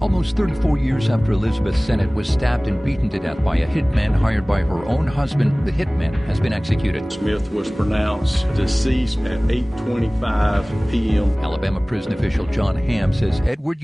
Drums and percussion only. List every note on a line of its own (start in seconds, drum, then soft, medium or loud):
0.08 kick loud
0.08 shaker medium
0.23 shaker soft
0.36 open hi-hat medium
0.36 shaker loud
0.51 cross-stick loud
0.51 shaker medium
0.63 kick loud
0.63 shaker medium
0.78 shaker medium
0.91 open hi-hat medium
0.91 shaker medium
1.05 cross-stick loud
1.05 shaker soft
1.18 kick loud
1.18 shaker medium
1.33 shaker medium
1.46 open hi-hat medium
1.46 shaker medium
1.61 kick loud
1.61 shaker medium
1.73 kick medium
1.73 clap loud
1.73 shaker medium
1.89 mid tom medium
1.89 shaker soft
2.01 cross-stick loud
2.01 open hi-hat medium
2.01 shaker loud
2.16 shaker medium
2.28 kick loud
2.28 shaker medium
2.43 shaker soft
2.56 open hi-hat medium
2.56 shaker loud
2.71 cross-stick loud
2.71 shaker medium
2.83 kick medium
2.83 shaker medium
2.99 shaker medium
3.11 open hi-hat medium
3.11 shaker medium
3.25 cross-stick loud
3.25 snare medium
3.25 shaker soft
3.39 kick loud
3.39 shaker medium
3.53 snare medium
3.53 shaker medium
3.66 open hi-hat medium
3.66 shaker medium
3.81 kick loud
3.81 shaker medium
3.94 kick medium
3.94 clap loud
3.94 shaker medium
4.09 cross-stick loud
4.09 mid tom medium
4.09 shaker soft
4.21 cross-stick loud
4.21 snare medium
4.21 open hi-hat medium
4.21 shaker loud
4.37 shaker medium
4.49 kick loud
4.49 shaker medium
4.63 shaker soft
4.76 open hi-hat medium
4.76 shaker loud
4.91 cross-stick loud
4.91 shaker medium
5.03 kick loud
5.03 shaker medium
5.19 shaker medium
5.32 open hi-hat medium
5.32 shaker medium
5.46 cross-stick loud
5.46 shaker soft
5.59 kick loud
5.59 shaker medium
5.74 shaker medium
5.87 open hi-hat medium
5.87 shaker medium
6.01 kick loud
6.01 shaker medium
6.14 kick medium
6.14 clap medium
6.14 shaker medium
6.29 mid tom loud
6.29 shaker soft
6.41 cross-stick medium
6.41 open hi-hat medium
6.41 shaker loud
6.57 shaker medium
6.69 kick loud
6.69 shaker medium
6.83 shaker medium
6.97 open hi-hat medium
6.97 shaker loud
7.11 cross-stick loud
7.11 shaker soft
7.24 kick loud
7.24 shaker medium
7.39 shaker medium
7.52 open hi-hat medium
7.52 shaker medium
7.66 cross-stick loud
7.66 snare medium
7.66 shaker soft
7.79 kick loud
7.79 shaker medium
7.94 snare medium
7.94 shaker medium
8.07 open hi-hat medium
8.07 shaker medium
8.21 kick loud
8.21 shaker medium
8.34 kick medium
8.34 clap loud
8.34 shaker medium
8.49 cross-stick loud
8.49 mid tom loud
8.49 shaker soft
8.62 cross-stick medium
8.62 snare medium
8.62 open hi-hat medium
8.62 shaker loud
8.77 shaker medium
8.89 kick loud
8.89 shaker medium
9.03 shaker medium
9.17 open hi-hat medium
9.17 shaker loud
9.32 cross-stick loud
9.32 shaker soft
9.44 kick loud
9.44 shaker medium
9.59 shaker medium
9.72 open hi-hat medium
9.72 shaker medium
9.86 cross-stick loud
9.86 shaker soft
9.99 kick loud
9.99 shaker medium
10.14 shaker medium
10.27 open hi-hat medium
10.27 shaker medium
10.41 kick loud
10.41 shaker medium
10.54 kick medium
10.54 clap loud
10.54 shaker medium
10.69 mid tom medium
10.69 shaker soft
10.82 cross-stick medium
10.82 open hi-hat medium
10.82 shaker loud
10.97 shaker medium
11.09 kick loud
11.09 shaker medium
11.24 shaker soft
11.37 open hi-hat medium
11.37 shaker loud
11.52 cross-stick loud
11.52 shaker medium
11.64 kick loud
11.64 shaker medium
11.79 shaker medium
11.92 open hi-hat medium
11.92 shaker medium
12.06 cross-stick loud
12.06 snare medium
12.06 shaker soft
12.19 kick loud
12.19 shaker medium
12.34 snare medium
12.34 shaker medium
12.47 open hi-hat medium
12.47 shaker medium
12.62 kick loud
12.62 shaker medium
12.74 kick medium
12.74 high tom medium
12.74 shaker medium
12.89 shaker soft
13.02 mid tom loud
13.02 open hi-hat medium
13.02 shaker loud
13.17 floor tom loud
13.17 shaker medium
13.29 kick loud
13.29 shaker medium
13.44 shaker soft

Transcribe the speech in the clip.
Almost 34 years after Elizabeth Sennett was stabbed and beaten to death by a hitman hired by her own husband, the hitman has been executed. Smith was pronounced deceased at 8:25 p.m. Alabama prison official John Hamm says Edward